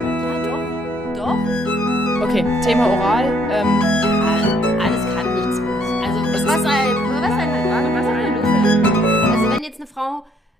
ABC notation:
X:1
M:3/4
L:1/16
Q:1/4=151
K:E
V:1 name="Violin"
e'8- e'2 z2 | b2 g'2 e' d' e'2 d' c' b2 | a8- a2 z2 | b2 g'2 e' d' e'2 f'2 e'2 |
e'4 d'4 b2 c'2 | b2 g'2 e' d' e'2 d' c' b2 | a8- a2 z2 | b2 g'2 e' d' e'2 d' c' d'2 |]
V:2 name="Grand piano"
E,,2 B2 G2 B,2 B2 B,2 | E,,2 B2 G2 B,2 B2 B,2 | E,,2 d2 F2 D2 B2 D2 | E,,2 e2 G2 E2 A,,,2 [Ac]2 |
B,,,2 B2 F2 B,2 B2 B,2 | E,,2 B2 G2 B,2 B2 B,2 | E,,2 d2 F2 D2 B2 D2 | E,,2 [GB]2 A,,,2 [Ac]2 B,,,2 [AB]2 |]
V:3 name="Cello" clef=bass
E8- E2 z2 | G,4 G,8 | B,12 | G,4 G,4 A,4 |
F,4 F,6 z2 | G,12 | B,12 | G,4 A,4 A,4 |]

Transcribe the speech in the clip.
ja, doch, doch. Okay, Thema Oral. Ähm, Ja, alles kann, nichts muss. Also was, ist- was, ein, was wa- einen halt was man einem Lust gefällt. Hat, ne? Okay. Also wenn jetzt eine Frau